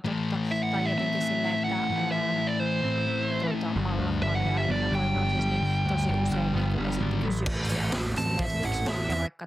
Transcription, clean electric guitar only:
X:1
M:4/4
L:1/8
Q:1/4=129
K:Ador
V:1 name="Clean electric guitar" clef=bass
A,,2 E E, C E, E E, | A,,2 E E, C E, E E, | G,,2 D G, B, G, D G, | G,,2 D G, B, G, D A,, |
A,, E, E, C A E E, C |]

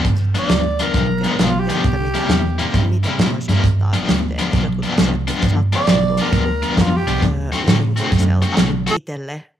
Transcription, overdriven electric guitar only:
X:1
M:4/4
L:1/8
Q:"Swing" 1/4=134
K:Gmix
V:1 name="Overdriven electric guitar"
z [G,,F,B,D] z [G,,F,B,D] z [G,,F,B,D] z [G,,F,B,D] | z [C,G,_B,E] z [C,G,B,E] z [C,G,B,E] z [C,G,B,E] | z [G,,F,B,D] z [G,,F,B,D] z [G,,F,B,D] z [G,,F,B,D] | z [G,,F,B,D] z [G,,F,B,D] z [G,,F,B,D] z [G,,F,B,D] |
z [D,A,C^F] z [D,A,CF] z [D,A,CF] z [D,A,CF] |]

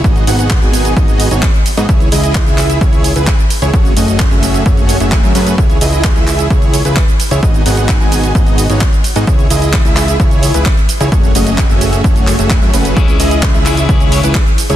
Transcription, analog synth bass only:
X:1
M:4/4
L:1/16
Q:1/4=130
K:C#m
V:1 name="Analog synth bass" clef=bass
G,,,2 G,,,3 G,,,3 G,,,3 G,,, z3 G,, | C,,2 C,,3 C,,3 C,,3 C,, z3 C,, | F,,,2 F,,,3 F,,,3 F,,,3 F,,,2 F,, F,,2 | C,,2 C,,3 C,,3 C,,3 C,, z3 C,, |
G,,,2 G,,,3 G,,,3 G,,,3 G,,, z3 G,, | C,,2 C,,3 C,,3 C,,3 C,, z3 C,, | F,,,2 F,,,3 F,,,3 F,,,3 F,,,2 F,, F,,,2 | C,,2 C,,3 C,,3 C,,3 C,, z3 C,, |]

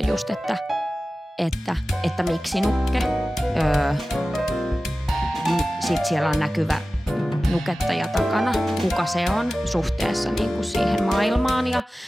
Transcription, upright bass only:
X:1
M:4/4
L:1/8
Q:"Swing" 1/4=163
K:Ador
V:1 name="Upright bass" clef=bass
z8 | A,,2 F,,2 E,, z C,,2 | _A,,,2 (3_C,, A,,, _G,,, ^C,, z B,,,2 | _B,,,2 C,,2 _E,,2 =F,,2 |
G,,2 _A,,2 G,,2 B,,2 | C,2 A,,2 G,,2 F,,2 | =F,,2 _E,,2 _B,,,2 _C,,2 | _E,,2 D,, z E,,2 =F,,2 |]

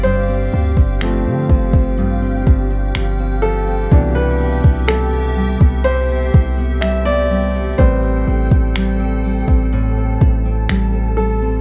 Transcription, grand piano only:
X:1
M:4/4
L:1/16
Q:1/4=62
K:Gmix
V:1 name="Grand piano"
c8 z6 A2- | A B3 A4 c4 e d3 | c8 z6 A2 |]
V:2 name="Grand piano"
z4 [F,A,C]6 z6 | [B,,E,D]16 | [G,CB]2 z12 z2 |]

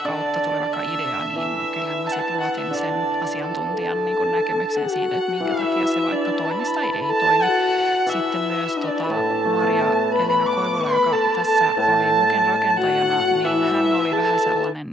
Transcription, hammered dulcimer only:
X:1
M:2/4
L:1/16
Q:1/4=89
K:none
V:1 name="Hammered dulcimer" clef=bass
D,8 | E,8 | D,8- | D,4 z4 |
E,8- | E,4 z4 | E,6 A,, E, | A, B, E6- |
E2 z4 A,,2- | A,,8 | E,8 |]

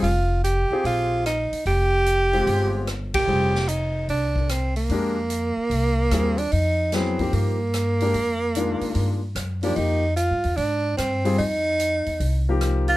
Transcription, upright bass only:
X:1
M:4/4
L:1/8
Q:"Swing" 1/4=148
K:Fdor
V:1 name="Upright bass" clef=bass
F,,,3 z B,,,3 z | F,,,4 G,,,4 | F,,,4 C,,4 | F,,3 z C,,2 E,,2 |
F,,4 G,,4 | F,,3 z G,,2 _G,,2 | F,,2- (3F,, G,, =E,, A,,2 G,,2 | F,,3 =E,, C,,4 |]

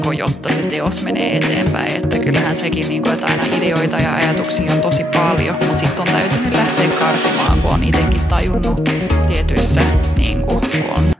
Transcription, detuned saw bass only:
X:1
M:4/4
L:1/16
Q:"Swing 16ths" 1/4=129
K:Ebm
V:1 name="Detuned saw bass" clef=bass
E,,,2 E,,, E,,4 E,,,3 E,,, z4 z | E,,,2 E,,, E,,4 E,,,3 E,,, z4 z | E,,,2 z E,,4 E,,,3 z6 | z2 E,,, E,,4 E,,,3 z6 |
E,,,2 E,,, E,,4 E,,,3 E,,, z3 E,,2 | E,,,2 E,,, E,,4 E,,,3 E,,, z3 E,,2 |]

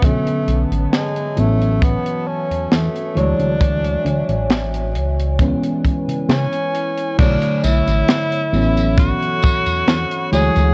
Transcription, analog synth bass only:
X:1
M:4/4
L:1/16
Q:1/4=67
K:A
V:1 name="Analog synth bass" clef=bass
B,,, z B,,, A,,, z2 A,,,3 z2 E,, E,, z D,, D,,- | D,,2 D,, A,,,3 C,,3 z2 C, C, z3 | B,,, z B,,, A,,, z2 A,,,3 z2 E,, E,, z D,, D,, |]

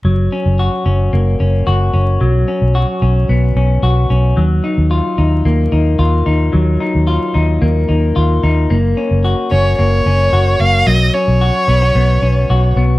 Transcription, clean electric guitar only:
X:1
M:4/4
L:1/16
Q:1/4=111
K:F#
V:1 name="Clean electric guitar"
F,2 C2 F2 C2 A,2 C2 F2 C2 | F,2 C2 F2 C2 B,2 C2 F2 C2 | F,2 D2 E2 D2 A,2 D2 E2 D2 | F,2 D2 E2 D2 A,2 D2 E2 D2 |
A,2 C2 F2 C2 A,2 C2 F2 A,2 | F,2 C2 F2 B, C B,2 C2 F2 B,2 |]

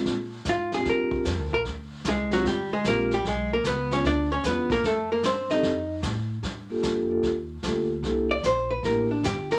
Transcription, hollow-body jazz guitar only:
X:1
M:4/4
L:1/8
Q:"Swing" 1/4=150
K:Bb
V:1 name="Hollow-body jazz guitar"
z2 F _A B3 B | z2 [_A,_A] [_G,_G] [=G,=G] [A,A] [B,B] [G,G] | [^G,^G] [B,B] [=B,=B] [_D_d] [=D=d] [_D_d] [B,B] [_B,_B] | [A,A] [B,B] [Cc] [Ee]3 z2 |
z8 | z d c =B _B D G B |]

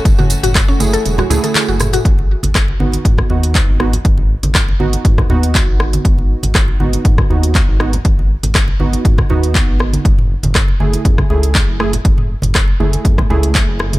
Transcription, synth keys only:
X:1
M:4/4
L:1/8
Q:"Swing 16ths" 1/4=120
K:G#phr
V:1 name="Synth keys"
z3 [A,EG]2 [A,EG]3 | z3 [B,DF]2 [B,DF]2 [B,DF] | z3 [B,DF]2 [B,DF]3- | [B,DF]3 [B,DF]2 [B,DF]2 [B,DF] |
z3 [B,DF]2 [B,DF]3 | z3 [A,EG]2 [A,EG]2 [A,EG] | z3 [A,EG]2 [A,EG]3 |]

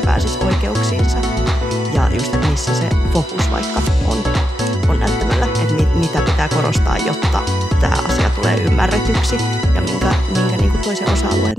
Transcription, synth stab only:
X:1
M:4/4
L:1/16
Q:"Swing 16ths" 1/4=125
K:Bm
V:1 name="Synth stab"
[B,,B,DAc]3 [B,,B,DAc]2 z [A,,B,FAc] z [A,,B,FAf]2 [A,,B,FAf]3 [A,,B,FAB]3 | [B,,B,DAc]3 [B,,B,DAc]2 z [B,DAc] z [A,EFf]2 z2 [A,EFe]4 | [B,,B,DAc]3 [B,,B,DAc]2 z [A,,B,FAc] z [A,,B,FAf]2 [A,,B,FAf]3 [A,,B,FAB]3 | [B,,B,DAc]3 [B,,B,DAc]2 z [B,DAc] z [A,EFf]2 [A,EFf]3 [A,EFB]3 |
[B,,B,DAc]3 [B,,B,DAc]2 z [A,,B,FAc] z [A,,B,FAf]2 [A,,B,FAf]3 [A,,B,FAB]3 | [B,,B,DAc]3 [B,,B,DAc]2 z [B,DAc] z [A,EFf]2 z2 [A,EFe]4 |]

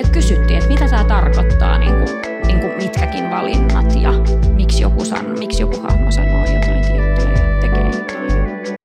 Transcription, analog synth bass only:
X:1
M:4/4
L:1/16
Q:"Swing 16ths" 1/4=82
K:Amix
V:1 name="Analog synth bass" clef=bass
A,,,3 A,,,8 z2 A,,, z2 | z3 A,,,8 z3 E,,, z | G,,,3 G,,,8 z2 G,,, z2 |]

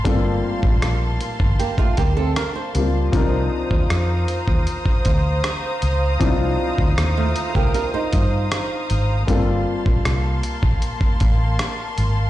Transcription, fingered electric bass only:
X:1
M:4/4
L:1/16
Q:1/4=78
K:Gm
V:1 name="Fingered electric bass" clef=bass
G,,,2 z A,,, B,,,2 z G,,, z2 D,,2 z2 ^C,,2 | C,,2 z E,, F,,2 z E,, z2 D,,2 z2 ^C,,2 | C,,2 z D,, E,,2 z C,, z2 G,,2 z2 _A,,,2 | G,,,2 z B,,, C,,2 z B,,, z2 A,,,2 z2 _A,,,2 |]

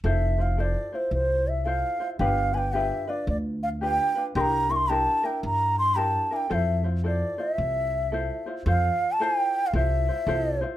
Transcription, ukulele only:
X:1
M:4/4
L:1/8
Q:"Swing" 1/4=111
K:F
V:1 name="Ukulele"
[EFAc] [EFc] [EFAc] [EFc]3 [EFAc] [EFc] | [DFG=B] [DFB] [DFGB] [DFB]3 [DFGB] [DFB] | [DEGB] [DEB] [DEGB] [DEB]3 [DEGB] [DEB] | [EFAc] [EFc] [EFAc] [EFc]3 [EFAc] [EFc] |
[FAc]2 [EFAc]2 [EFAc] [EFc] [EFAc] [EFc] |]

